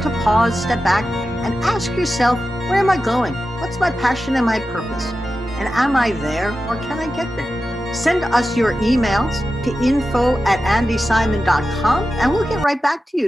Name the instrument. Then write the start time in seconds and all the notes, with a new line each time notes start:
pipe organ
Already playing: F1 F2
0.01 F4
0.06 A#3
0.13 C#5 A#5
0.26 F3
0.38 F1 F2 C5
0.51 F4
0.55 C4
0.63 C5 A5
0.75 C3
0.88 A#1 A#2 C#5
1.01 F4
1.05 A#3
1.12 C#5 A#5
1.25 F3
1.37 A#3 F5
1.48 F4
1.61 C#5 A#5
1.69 A#3
1.73 F3
1.85 F3 C#5
1.99 A#3 F4
2.10 C#5 A#5
2.23 F3
2.35 A#3 F5
2.47 F4
2.60 C#5 A#5
2.68 A#3
2.72 F3
2.84 A#1 A#2 C#5
2.96 F4
3.01 A#3
3.08 C#5 A#5
3.21 F3
3.33 A#3 F5
3.45 F4
3.57 C#5 A#5
3.65 F3 A#3
3.81 F3 C#5
3.93 F4
3.97 A#3
4.06 C#5 A#5
4.17 F3
4.28 A#3 F5
4.41 F4
4.53 C#5 A#5
4.61 F3 A#3
4.76 A1 A2 D#5
4.89 C4 F4
5.00 D#5 C6
5.12 A3
5.23 C4 F5
5.35 F4
5.47 D#5 C6
5.55 C4
5.59 A3
5.71 A1 A2 D#5
5.83 F4
5.87 A3
5.96 D#5 C6
6.08 A3
6.20 C4 F5
6.32 F4
6.43 D#5 C6
6.52 A3 C4
6.67 A#1 A#2 C#5
6.80 A#3 F4
6.90 C#5 A#5
7.02 F3
7.14 A#3 F5
7.25 F4
7.38 C#5 A#5
7.45 F3 A#3
7.61 F3 C#5
7.73 F4
7.77 A#3
7.85 C#5 A#5
7.97 F3
8.08 A#3 F5
8.19 F4
8.32 C#5 A#5
8.40 A#3
8.44 F3
8.55 C#1 C#2 A#4
8.67 F4
8.71 A#3
8.79 A#4 A#5
8.92 C#3
9.03 A#3 F5
9.15 F4
9.27 A#4 A#5
9.35 C#3 A#3
9.51 C#1 C#2 A#4
9.63 F4
9.67 C#3
9.75 A#4 A#5
9.86 C#3
9.98 A#3 F5
10.10 F4
10.22 A#4 A#5
10.30 C#3 A#3
10.45 D1 D2 A#4
10.56 F4
10.61 A#3
10.67 A#4 G#5
10.79 D3
10.91 A#3 F5
11.03 F4
11.14 A#4 G#5
11.22 A#3
11.27 D3
11.38 D1 D2 A#4
11.50 F4
11.54 D3
11.62 A#4 G#5
11.75 D3
11.86 A#3 F5
11.98 F4
12.10 A#4 G#5
12.17 A#3
12.22 D3
12.32 D#1 D#2 A#4
12.45 D#4
12.49 A#3
12.57 A#4 F#5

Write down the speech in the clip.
to pause, step back, and ask yourself, where am I going? What's my passion and my purpose? And am I there or can I get there? Send us your emails to info at andysimon.com and we'll get right back to you